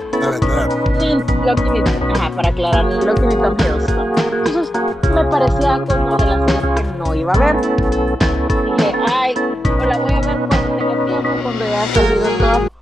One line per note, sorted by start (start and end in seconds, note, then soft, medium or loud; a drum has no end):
0.00 0.42 A3 medium
0.00 0.12 E4 medium
0.00 0.48 A4 medium
0.00 0.74 C#5 medium
0.13 0.31 B3 medium
0.13 0.31 C#4 medium
0.13 0.48 E4 medium
0.13 0.31 A4 medium
0.13 closed hi-hat medium
0.42 0.67 B1 loud
0.42 2.73 B2 medium
0.42 1.22 C#4 medium
0.42 1.22 D#4 medium
0.42 1.22 B4 loud
0.42 kick loud
0.42 closed hi-hat medium
0.71 1.27 B3 medium
0.71 closed hi-hat medium
0.86 1.11 G#1 medium
0.86 kick medium
1.00 1.57 C#4 medium
1.00 closed hi-hat medium
1.28 1.42 A#1 medium
1.28 2.43 B3 medium
1.28 1.55 C#4 medium
1.28 1.55 D#4 medium
1.28 1.55 B4 medium
1.28 kick medium
1.28 closed hi-hat medium
1.57 1.95 B1 loud
1.57 1.98 C#4 medium
1.57 2.15 C#4 medium
1.57 1.98 D#4 medium
1.57 1.98 B4 loud
1.57 kick medium
1.57 closed hi-hat medium
1.86 3.30 F#4 medium
1.86 kick medium
1.86 snare loud
1.86 clap medium
1.86 closed hi-hat medium
2.01 2.26 B1 medium
2.01 2.17 C#4 medium
2.01 2.18 D#4 medium
2.01 2.18 B4 medium
2.15 3.01 C#4 medium
2.15 cross-stick medium
2.15 snare medium
2.15 closed hi-hat medium
2.44 2.57 A#1 loud
2.44 2.79 B3 medium
2.44 kick loud
2.44 closed hi-hat medium
2.72 2.97 F#1 loud
2.72 5.03 F#3 medium
2.72 3.53 A#3 medium
2.72 3.53 F#4 medium
2.72 3.53 G#4 loud
2.72 kick loud
2.72 closed hi-hat medium
3.01 3.59 C#4 medium
3.01 closed hi-hat medium
3.17 3.53 G#1 medium
3.17 kick medium
3.30 3.88 G#4 medium
3.30 closed hi-hat medium
3.59 3.84 C#2 medium
3.59 3.86 A#3 medium
3.59 4.74 C#4 medium
3.59 3.86 F#4 medium
3.59 3.86 G#4 medium
3.59 kick medium
3.59 snare loud
3.59 clap medium
3.59 closed hi-hat medium
3.88 4.28 A#3 medium
3.88 4.29 F#4 medium
3.88 4.45 G#4 medium
3.88 4.29 G#4 medium
3.88 kick medium
3.88 closed hi-hat medium
4.17 5.10 A#4 medium
4.17 snare loud
4.17 clap medium
4.17 closed hi-hat medium
4.32 4.48 A#3 medium
4.32 4.48 F#4 medium
4.32 4.48 G#4 medium
4.46 5.61 G#4 medium
4.46 cross-stick medium
4.46 snare medium
4.46 closed hi-hat medium
4.74 4.92 A#3 medium
4.74 5.32 C#4 medium
4.74 4.92 F#4 medium
4.74 4.92 G#4 medium
4.74 closed hi-hat medium
5.03 5.28 C#2 loud
5.03 7.34 C#3 medium
5.03 5.83 C#4 medium
5.03 5.83 F4 medium
5.03 5.84 G#4 medium
5.03 kick loud
5.03 closed hi-hat medium
5.32 5.90 C#4 medium
5.32 closed hi-hat medium
5.48 5.72 A#1 loud
5.48 kick medium
5.61 6.18 F4 medium
5.61 closed hi-hat medium
5.90 6.03 B1 loud
5.90 6.17 C#4 medium
5.90 7.05 C#4 medium
5.90 6.17 F4 medium
5.90 6.17 G#4 medium
5.90 kick medium
5.90 closed hi-hat medium
6.19 6.57 C#2 loud
6.19 6.59 C#4 medium
6.19 6.59 F4 medium
6.19 6.75 F4 medium
6.19 6.59 G#4 loud
6.19 kick medium
6.19 closed hi-hat medium
6.48 8.78 C#5 medium
6.48 snare loud
6.48 clap medium
6.48 closed hi-hat medium
6.63 6.88 C#2 medium
6.63 6.79 C#4 medium
6.63 6.79 F4 medium
6.63 6.79 G#4 medium
6.76 7.40 F4 medium
6.76 cross-stick medium
6.76 closed hi-hat medium
7.05 7.18 B1 medium
7.05 7.63 C#4 medium
7.05 closed hi-hat medium
7.34 7.59 A1 loud
7.34 9.65 A3 medium
7.34 8.14 B3 medium
7.34 8.14 C#4 medium
7.34 8.14 A4 loud
7.34 kick loud
7.34 closed hi-hat medium
7.63 8.20 E4 medium
7.63 closed hi-hat medium
7.78 8.15 B1 medium
7.78 kick medium
7.92 8.49 A4 medium
7.92 closed hi-hat medium
8.20 8.45 C#2 loud
8.20 8.47 B3 medium
8.20 8.47 C#4 medium
8.20 9.35 E4 medium
8.20 8.48 A4 medium
8.20 kick medium
8.20 snare loud
8.20 clap medium
8.20 closed hi-hat medium
8.49 8.90 B3 medium
8.49 8.90 C#4 medium
8.49 9.06 A4 medium
8.49 8.90 A4 loud
8.49 kick medium
8.49 closed hi-hat medium
8.79 9.97 C#5 medium
8.79 snare loud
8.79 clap medium
8.79 closed hi-hat medium
8.93 9.10 B3 medium
8.93 9.10 C#4 medium
8.93 9.10 A4 medium
9.07 9.71 A4 medium
9.07 cross-stick medium
9.07 snare medium
9.07 closed hi-hat medium
9.36 9.54 B3 medium
9.36 9.54 C#4 medium
9.36 9.71 E4 medium
9.36 9.54 A4 medium
9.36 closed hi-hat medium
9.65 9.90 B1 loud
9.65 11.96 B2 medium
9.65 10.45 C#4 medium
9.65 10.45 D#4 medium
9.65 10.45 B4 medium
9.65 kick loud
9.65 closed hi-hat medium
9.94 10.50 B3 medium
9.94 closed hi-hat medium
10.09 10.34 G#1 medium
10.09 kick medium
10.23 10.80 C#4 medium
10.23 closed hi-hat medium
10.51 10.65 A#1 medium
10.51 11.66 B3 medium
10.51 10.78 C#4 medium
10.51 10.78 D#4 medium
10.51 10.78 B4 medium
10.51 kick medium
10.51 snare loud
10.51 clap medium
10.51 closed hi-hat medium
10.80 11.21 C#4 medium
10.80 11.38 C#4 medium
10.80 11.21 D#4 medium
10.80 11.21 B4 loud
10.80 reverse cymbal medium
11.09 12.53 F#4 medium
11.24 11.40 C#4 medium
11.24 11.41 D#4 medium
11.24 11.41 B4 medium
11.38 12.68 C#4 medium
11.67 12.02 B3 medium
11.95 12.20 F#1 loud
11.95 12.68 A#2 medium
11.95 12.68 F#3 medium
11.95 12.68 G#3 medium
11.95 12.13 A#3 medium
11.95 12.13 F#4 medium
11.95 12.68 F#4 medium
11.95 12.13 G#4 loud
11.95 12.07 A#4 loud
11.95 kick loud
11.95 closed hi-hat medium
11.95 crash loud
12.24 12.68 A#3 medium
12.24 12.35 G#4 medium
12.24 closed hi-hat medium
12.40 12.68 G#1 medium
12.40 12.56 A#3 medium
12.40 12.56 F#4 medium
12.40 12.50 G#4 medium
12.40 12.56 G#4 medium
12.40 kick medium
12.53 12.68 G#4 medium
12.53 closed hi-hat medium